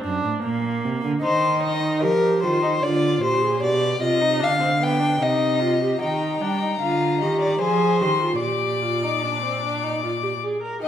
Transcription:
0.03 F#2 D4
0.25 A2
0.43 A#2 A#3
0.84 C3
1.04 D3
1.22 D#3 D#4 C5
1.63 D#5
2.02 F3 G4 A#4
2.43 D#3 F4 C5
2.62 D#4
2.82 D3 F4 D5
3.21 A#2 G4 C5
3.41 G#4
3.61 B2 G4 D5
4.01 C3 F4 D#5
4.21 D#4
4.40 D3 D4 F5
4.60 C4
4.79 B3 G5
4.99 D4
5.20 C3 D#4 D#5
5.60 F4
5.81 G4
6.01 D#3 D#4 G5 A#5
6.41 G3 D4 G5
6.61 D#4
6.81 D3 F4 F5
7.21 D#3 G4 D#5
7.42 D5
7.61 F3 G#4 C5 G#5
8.01 D#3 G4 C6
8.22 F4
8.40 A#2 G4 D5 D6
8.82 F4
9.02 D#4
9.22 D4
9.42 C4
9.62 D4
9.82 D#4
10.03 F4
10.23 G4
10.43 G#4
10.63 A#4
10.83 D#3 D#4 G4 D#5

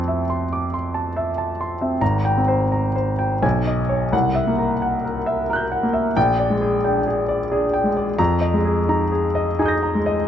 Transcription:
Already playing: F2 C4 A5 C6
0.08 E5
0.30 C6
0.53 D6
0.74 C6
0.94 A5
1.16 E5
1.38 A5
1.61 C6
1.81 C4 E5
2.01 G#1 A#5
2.25 G5
2.37 C4
2.48 C5
2.72 A#5
2.96 C5
3.19 G5
3.42 B1 G#5
3.67 D#5
3.89 C#5
4.12 C2 F#5
4.35 E5
4.47 A#3
4.58 A#4
4.82 F#5
5.05 A#4
5.26 E5
5.50 A#4 A#5 F#6
5.56 G6
5.72 F#5
5.83 A#3
5.93 E5
6.17 A#1 G5
6.40 D5
6.50 G#3
6.61 G#4
6.84 D4 G5
7.07 G#4
7.28 D5
7.52 D4 G#4
7.74 G5
7.84 G#3
7.97 D5
8.19 F2 A#5
8.41 D#5
8.54 G#3
8.65 G#4
8.89 D#4 A#5
9.12 G#4
9.35 D#5
9.59 D#4 G#4 G#5 D#6
9.66 G6 A#6
9.83 A#5
9.95 G#3
10.06 D#5

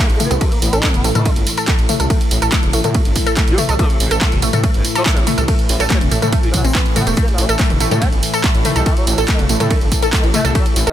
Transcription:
Already playing: A2 E3
0.10 A1, closed hi-hat
0.20 A3, open hi-hat, mid tom, tambourine
0.31 C2 B3, closed hi-hat, tambourine
0.41 A2 E3 A3, kick, closed hi-hat, ride, tambourine
0.52 closed hi-hat
0.62 A1, open hi-hat, tambourine
0.73 A1 A4, closed hi-hat, tambourine
0.83 A3, kick, clap, closed hi-hat, ride
0.94 E1, closed hi-hat, mid tom
1.04 A1 A3, open hi-hat, tambourine
1.15 A2 A4, closed hi-hat, mid tom, tambourine
1.26 A3, kick, closed hi-hat, ride, tambourine
1.36 G1, closed hi-hat
1.47 open hi-hat, tambourine
1.57 A4, closed hi-hat, tambourine
1.68 A3, kick, clap, closed hi-hat, ride, tambourine
1.79 A1, closed hi-hat
1.89 A3, open hi-hat, mid tom, tambourine
2.00 C2 A4, closed hi-hat, tambourine
2.10 A3, kick, closed hi-hat, ride, tambourine
2.21 closed hi-hat
2.31 A1, open hi-hat, tambourine
2.42 A1 A4, closed hi-hat, tambourine
2.52 A3, kick, clap, closed hi-hat, ride, tambourine
2.63 E1, closed hi-hat, mid tom
2.73 A1 A3, open hi-hat, tambourine
2.84 A2 A4, closed hi-hat, mid tom, tambourine
2.95 A3, kick, closed hi-hat, ride, tambourine
3.05 G1, closed hi-hat
3.16 kick, open hi-hat, tambourine
3.26 A4, closed hi-hat, tambourine
3.37 A3, kick, clap, closed hi-hat, ride, tambourine
3.48 A1, closed hi-hat
3.58 A3, open hi-hat, mid tom, tambourine
3.69 C2 A4, closed hi-hat, tambourine
3.79 A3, kick, closed hi-hat, ride, tambourine
3.90 closed hi-hat
4.00 A1, open hi-hat, tambourine
4.11 A1 A4, closed hi-hat, tambourine
4.21 A3, kick, clap, closed hi-hat, ride, tambourine
4.32 E1, closed hi-hat, mid tom
4.42 A1 A3, open hi-hat, tambourine
4.53 A2 A4, closed hi-hat, mid tom, tambourine
4.64 A3, kick, closed hi-hat, ride, tambourine
4.74 G1, closed hi-hat
4.85 open hi-hat, tambourine
4.95 A4, closed hi-hat, tambourine
5.06 A3, kick, clap, closed hi-hat, ride
5.17 A1, closed hi-hat
5.27 A3, open hi-hat, mid tom, tambourine
5.38 C2 A4, closed hi-hat, tambourine
5.48 A3, kick, closed hi-hat, ride, tambourine
5.59 closed hi-hat
5.69 A1, open hi-hat, tambourine
5.80 A1 A4, closed hi-hat, tambourine
5.90 A3, kick, clap, closed hi-hat, ride, tambourine
6.01 E1, closed hi-hat, mid tom
6.11 A1 A3, open hi-hat, tambourine
6.22 A2 A4, closed hi-hat, mid tom, tambourine
6.32 A3, kick, closed hi-hat, ride, tambourine
6.43 closed hi-hat
6.54 kick, open hi-hat, mid tom, tambourine
6.64 A1 C4, closed hi-hat, tambourine
6.75 B3, kick, clap, closed hi-hat, ride, tambourine
6.86 closed hi-hat
6.96 A2 A4, open hi-hat, mid tom, tambourine
7.07 E1 A3, closed hi-hat, tambourine
7.17 A3, kick, closed hi-hat, ride, tambourine
7.28 closed hi-hat
7.38 A1, open hi-hat, tambourine
7.49 A1 A4, closed hi-hat, tambourine
7.59 A3, kick, clap, closed hi-hat, ride
7.70 E1, closed hi-hat, mid tom
7.80 A1 A3, open hi-hat, tambourine
7.91 A2 A4, closed hi-hat, mid tom, tambourine
8.02 A3, kick, closed hi-hat, ride, tambourine
8.12 G1, closed hi-hat
8.23 open hi-hat, tambourine
8.34 A4, closed hi-hat, tambourine
8.44 A3, kick, clap, closed hi-hat, ride, tambourine
8.55 A1, closed hi-hat
8.65 A3, open hi-hat, mid tom, tambourine
8.76 C2 A4, closed hi-hat, tambourine
8.86 A3, kick, closed hi-hat, ride, tambourine
8.97 closed hi-hat
9.07 A1, open hi-hat, tambourine
9.18 A1 A4, closed hi-hat, tambourine
9.28 A3, kick, clap, closed hi-hat, ride
9.39 E1, closed hi-hat, mid tom
9.49 A1 A3, open hi-hat, tambourine
9.60 A2 A4, closed hi-hat, mid tom, tambourine
9.70 A3, kick, closed hi-hat, ride, tambourine
9.81 G1, closed hi-hat
9.92 kick, open hi-hat, tambourine
10.02 A4, closed hi-hat, tambourine
10.13 A3, kick, clap, closed hi-hat, ride, tambourine
10.24 A1, closed hi-hat
10.34 A3, open hi-hat, mid tom, tambourine
10.45 C2 A4, closed hi-hat, tambourine
10.55 A3, kick, closed hi-hat, ride, tambourine
10.66 closed hi-hat
10.76 A1, open hi-hat, tambourine

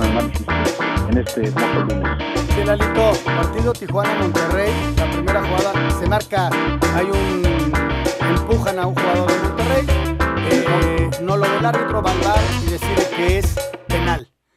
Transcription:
0.02 C2 D4 E4 A#4, kick, closed hi-hat, cowbell
0.20 muted overdriven electric guitar stroke, closed hi-hat
0.34 muted overdriven electric guitar stroke, kick, closed hi-hat
0.48 E2 E3 G3 A#3 D4 E4 A#4
0.53 D4
0.65 muted overdriven electric guitar stroke, snare, closed hi-hat, cowbell
0.79 E3 G3 A#3 D4 E4 A#4
0.97 G2, muted overdriven electric guitar stroke, kick, closed hi-hat
1.12 muted overdriven electric guitar stroke, kick
1.26 A#3 D4, closed hi-hat, cowbell
1.42 C3, muted overdriven electric guitar stroke, snare
1.56 E3 G3 A#3 D4, snare, closed hi-hat
1.60 E4 A#4
1.73 C3, muted overdriven electric guitar stroke
1.89 C2, cowbell
2.03 D2 E3 G3 A#3 D4, muted overdriven electric guitar stroke
2.19 A#3 D4 E4 A#4
2.34 A#1 A#3 D4, muted overdriven electric guitar stroke, snare
2.49 C2 D4 E4 A#4, kick, closed hi-hat
2.64 muted overdriven electric guitar stroke, closed hi-hat
2.80 E3 G3 A#3 D4, muted overdriven electric guitar stroke, kick, closed hi-hat
2.95 C2 D4 E4 A#4
3.11 A#3 D4, muted overdriven electric guitar stroke, snare, closed hi-hat
3.26 C3 E3 G3 A#3 D4 E4 A#4
3.42 muted overdriven electric guitar stroke, kick, closed hi-hat
3.58 A#2, muted overdriven electric guitar stroke, kick, snare
3.74 muted fingered electric bass stroke, closed hi-hat
3.89 C3, muted overdriven electric guitar stroke
4.04 E3 G3 A#3 D4 E4 A#4, closed hi-hat
4.20 G2, muted overdriven electric guitar stroke, snare
4.34 E3 G3 A#3 D4, snare, closed hi-hat
4.50 muted overdriven electric guitar stroke, kick, closed hi-hat
4.66 E2 D4 E4 A#4, open hi-hat
4.81 A#1, muted overdriven electric guitar stroke, snare
4.97 C2 D4 E4 A#4, kick, closed hi-hat
5.12 muted overdriven electric guitar stroke, closed hi-hat
5.27 E3 G3 A#3 D4, muted overdriven electric guitar stroke, kick, closed hi-hat
5.43 D2 D4 E4 A#4
5.58 A#3 D4, muted fingered electric bass stroke, muted overdriven electric guitar stroke, snare, closed hi-hat
5.74 C3 E3 G3 A#3 D4 E4 A#4
5.89 muted overdriven electric guitar stroke, kick, closed hi-hat
6.06 A#2, muted overdriven electric guitar stroke, kick
6.20 muted fingered electric bass stroke, closed hi-hat
6.36 C3, muted overdriven electric guitar stroke, snare
6.51 E3 G3 A#3 D4 E4 A#4, snare, closed hi-hat
6.67 C2, muted overdriven electric guitar stroke
6.81 E2 E3 G3 A#3 D4, snare, closed hi-hat
6.97 muted overdriven electric guitar stroke, closed hi-hat
7.12 A#1 D4 E4 A#4, kick, open hi-hat
7.28 muted overdriven electric guitar stroke, snare
7.44 C2 D4 E4 A#4, kick, closed hi-hat, cowbell
7.59 muted overdriven electric guitar stroke, snare, closed hi-hat
7.73 E3 G3 A#3 D4, muted overdriven electric guitar stroke, kick, closed hi-hat
7.90 C2 D4 E4 A#4
8.04 A#3 D4, muted overdriven electric guitar stroke, snare, closed hi-hat, cowbell
8.20 C3 E3 G3 A#3 D4 E4 A#4
8.35 muted overdriven electric guitar stroke, kick, closed hi-hat
8.51 A#2, muted overdriven electric guitar stroke, kick, snare
8.67 muted fingered electric bass stroke, closed hi-hat, cowbell
8.82 C3, muted overdriven electric guitar stroke
8.96 E3 G3 A#3 D4 E4 A#4, closed hi-hat
9.13 G2, muted overdriven electric guitar stroke, snare
9.27 E3 G3 A#3 D4, snare, closed hi-hat, cowbell
9.44 muted overdriven electric guitar stroke, kick, closed hi-hat
9.58 E2 D4 E4 A#4, open hi-hat
9.74 C2, muted overdriven electric guitar stroke, snare
9.88 D2 E4 G4 C5, kick, closed hi-hat, cowbell
10.05 muted overdriven electric guitar stroke, closed hi-hat
10.20 E3 G3 A3 C4, muted overdriven electric guitar stroke, kick, closed hi-hat
10.36 G2 E4 G4 C5
10.50 A3 C4, muted overdriven electric guitar stroke, muted fingered electric bass stroke, snare, closed hi-hat, cowbell
10.65 D3 E3 G3 A3 C4 E4 G4 C5
10.82 muted overdriven electric guitar stroke, kick, closed hi-hat
10.98 C3, muted overdriven electric guitar stroke, kick
11.12 closed hi-hat, cowbell
11.28 D3, muted overdriven electric guitar stroke, snare
11.42 E3 G3 A3 C4 E4 G4 C5, snare, closed hi-hat
11.59 D3, muted overdriven electric guitar stroke
11.73 E3 G3 A3 C4, cowbell
11.90 F1, muted overdriven electric guitar stroke
12.06 G1 E4 G4 C5, snare
12.21 F1, muted overdriven electric guitar stroke, snare
12.34 G1 B3 F4 A#4, kick, crash, cowbell
12.51 muted overdriven electric guitar stroke, snare, closed hi-hat
12.66 muted overdriven electric guitar stroke, kick, closed hi-hat
12.82 F1 B3 F4 A#4
12.97 muted overdriven electric guitar stroke, snare, closed hi-hat, cowbell
13.12 B3 F4 A#4
13.28 G1, muted overdriven electric guitar stroke, kick, closed hi-hat
13.43 muted overdriven electric guitar stroke, kick, snare
13.57 closed hi-hat, cowbell
13.74 muted overdriven electric guitar stroke
13.89 B1 B3 F4 A#4, closed hi-hat
14.05 muted overdriven electric guitar stroke, snare

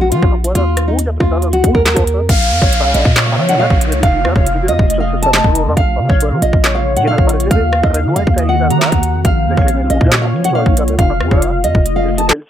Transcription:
Already playing: A#1
0.01 F#4
0.12 F3 F4, closed hi-hat
0.23 A#1, kick
0.44 closed hi-hat
0.55 D#2 F4, closed hi-hat
0.77 cross-stick, closed hi-hat
0.88 D#4
0.99 closed hi-hat
1.20 D#2 F4, kick, cross-stick
1.42 closed hi-hat
1.53 C#2 F#4, closed hi-hat
1.64 D#2, kick, closed hi-hat
1.75 D#2 A#4, kick
1.86 A#4, snare, clap, closed hi-hat
1.96 D#2, kick, closed hi-hat
2.07 closed hi-hat
2.18 F2
2.29 A#1 C#3 A#3 F4 F5, kick, closed hi-hat, crash, downlifter
2.51 F2
2.62 A#1 C#5, kick
2.73 closed hi-hat
2.83 C2
2.94 A#1 D#5, closed hi-hat
3.05 A#2, kick
3.16 C#5, snare, clap, closed hi-hat
3.26 F5
3.38 F3
3.49 F#5, closed hi-hat
3.54 A#2
3.59 F5
3.70 A#1, kick
3.81 closed hi-hat
3.92 C#2, closed hi-hat
4.03 F1 C3 A3 F5, kick, closed hi-hat
4.25 F2, cross-stick
4.36 F1 C#5, kick
4.47 closed hi-hat
4.68 F2 D#5, closed hi-hat
4.79 F1, kick
4.90 D#5, closed hi-hat
5.00 F5
5.22 A5, closed hi-hat
5.34 snare, clap, closed hi-hat
5.44 F1, kick
5.55 closed hi-hat
5.66 F2
5.76 A#1 C#3 A#3 F4 F5, kick, closed hi-hat
5.99 C#3
6.09 A#1 C#5, kick
6.20 closed hi-hat
6.31 F3
6.42 A#1 D#5, closed hi-hat
6.53 A#1, kick
6.64 C#5, snare, clap, closed hi-hat
6.75 F5
6.96 A#2 F#5, closed hi-hat
7.07 F5
7.18 A#1, kick
7.29 closed hi-hat
7.40 closed hi-hat
7.51 D#2 D#3 A#3 F#4 F5, kick, closed hi-hat
7.73 cross-stick
7.83 D#2 D#5, kick
7.94 closed hi-hat
8.05 D#3
8.16 D#2 F5, closed hi-hat
8.27 D#2, kick
8.38 D#5, closed hi-hat
8.49 F#5
8.60 F#5
8.70 D#3 A#5, closed hi-hat
8.81 A#5, snare, clap, closed hi-hat
8.92 D#2, kick, closed hi-hat
9.03 closed hi-hat
9.14 F2
9.24 A#1 C#3 F4 F5, kick, closed hi-hat
9.47 F2
9.57 A#1 C#5, kick
9.68 closed hi-hat
9.79 C2
9.90 A#1 D#5, closed hi-hat
10.01 A#2, kick
10.11 C#5, snare, clap, closed hi-hat
10.22 F5
10.33 F3
10.44 F#5, closed hi-hat
10.50 A#2
10.55 F5
10.66 A#1, kick
10.77 closed hi-hat
10.88 C#2, closed hi-hat
10.99 F1 C3 A3 F5, kick, closed hi-hat
11.20 F2, cross-stick
11.31 F1 C#5, kick
11.42 closed hi-hat
11.64 F2 D#5, closed hi-hat
11.75 F1, kick
11.86 D#5, closed hi-hat
11.96 F5
12.18 A5, closed hi-hat
12.29 A5, snare, clap, closed hi-hat

